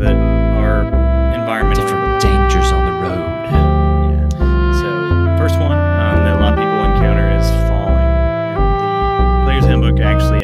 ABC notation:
X:1
M:4/4
L:1/16
Q:"Swing 16ths" 1/4=69
K:Am
V:1 name="Tenor saxophone"
E4 E3 G6- G E2 | G3 z F4 E2 D4 G2 | E4 E3 G6 z _E2 |]
V:2 name="Tine electric piano"
[A,,A,CGB]16 | [D,F,A,Bce]12 [E,^G,E=G^Bd]4 | [A,,E,GBc]12 [C,_G,D_E_Bc]4 |]
V:3 name="Analog synth bass" clef=bass
A,,,4 C,,2 z G,,, z B,,, B,,,3 z3 | D,,4 C,,2 z F,,4- F,, E,, D,, z G,,, | A,,,4 C,,2 z G,,, z B,,, B,,,2 C,,4 |]